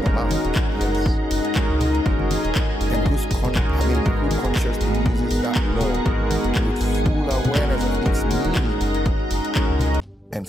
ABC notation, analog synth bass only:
X:1
M:4/4
L:1/16
Q:"Swing 16ths" 1/4=120
K:F#mix
V:1 name="Analog synth bass" clef=bass
F,,,2 z D,,, z2 F,,,2 z2 F,,, z2 C,,2 z | F,,,2 z D,,, z2 F,,,2 z2 F,,,2 z C,,2 z | G,,,2 z F,,, z2 G,,,2 z2 G,,, z2 D,,,2 z | G,,,2 z F,,, z2 G,,,2 z2 G,,, z2 F,,,2 z |
F,,,2 z D,,, z2 F,,,2 z2 F,,, z2 C,,2 z |]